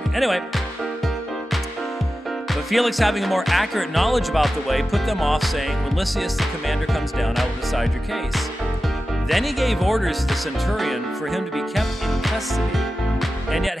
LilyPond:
<<
  \new Staff \with { instrumentName = "Grand piano" } { \time 4/4 \key f \mixolydian \tempo 4 = 123 <bes ees' g' bes'>8 <bes ees' g' bes'>16 r16 <bes ees' g' c''>16 r16 <bes ees' g' bes'>16 r16 <bes ees' g' bes'>16 r16 <bes ees' g' c''>16 r16 <bes ees' g' bes'>16 r16 <c' d' f' bes'>8~ | <c' d' f' bes'>8 <c' d' f' bes'>16 r16 <c' d' f' c''>16 r16 <c' d' f' bes'>16 r16 <c' d' f' bes'>16 r16 <c' d' f' bes'>16 r16 <c' d' f' bes'>16 r16 <c' d' f' bes'>16 r16 | <a c' f' a'>16 r16 <a c' f' c''>16 r16 <a c' f' a'>16 r16 <a c' f' a'>16 r16 <a c' f' g'>16 r16 <a c' f' a'>16 r16 <a c' f' a'>16 r16 <bes d' g' bes'>8~ | <bes d' g' bes'>8 <bes d' g' bes'>16 r16 <bes d' g' a'>16 r16 <bes d' g' bes'>16 r16 <bes d' g' bes'>16 r16 <bes d' g' bes'>16 r16 <bes d' g' bes'>16 r16 <bes ees' g' bes'>8~ |
<bes ees' g' bes'>8 <bes ees' g' bes'>16 r16 <bes ees' g' a'>16 r16 <bes ees' g' a'>16 r16 <bes ees' g' bes'>16 r16 <bes ees' g' bes'>16 r16 <bes ees' g' bes'>16 r16 <c' d' f' bes'>8~ | <c' d' f' bes'>8 <c' d' f' bes'>16 r16 <c' d' f' bes'>16 r16 <c' d' f' c''>16 r16 <a d' fis' a'>16 r16 <a d' fis' a'>16 r16 <a d' fis' a'>16 r16 <a d' fis' a'>16 r16 | <a c' f' a'>16 r16 <a c' f' a'>16 r16 <a c' f' g'>16 r16 <a c' f' a'>16 r16 <a c' f' g'>16 r16 <a c' f' a'>16 r16 <a c' f' g'>16 r16 <bes d' g' bes'>8 | }
  \new Staff \with { instrumentName = "Supersaw synth" } { \time 4/4 \key f \mixolydian r1 | r1 | r1 | r1 |
r1 | r1 | <a c' f'>2.~ <a c' f'>8 <bes d' g'>8 | }
  \new Staff \with { instrumentName = "Sub bass" } { \clef bass \time 4/4 \key f \mixolydian r1 | r1 | f,,8. g,,16 r8 f,,8 a,,8 f,,8 f,,8 g,,8 | g,,8. f,,16 r8 g,,8 bes,,8 g,,8 g,,8 ees,,8~ |
ees,,8. ees,,16 r8 f,,8 ees,,8 g,,8 ees,,8 bes,,8 | bes,,8. c,16 r8 bes,,8 r2 | f,,8 f,,8 r8 a,,8 r8 a,,8 r16 f,,16 g,,16 f,,16 | }
  \new DrumStaff \with { instrumentName = "Drums" } \drummode { \time 4/4 bd4 <hc bd>4 bd4 <hc bd>4 | bd4 <hc bd>4 bd8 hc8 <hc bd>4 | bd4 <hc bd>4 bd4 <hc bd>4 | bd4 <hc bd>4 bd4 <hc bd>4 |
bd4 <hc bd>4 bd4 <hc bd>4 | bd4 <hc bd>4 r4 r4 | <cymc bd>4 <hc bd>4 bd4 <hc bd>4 | }
>>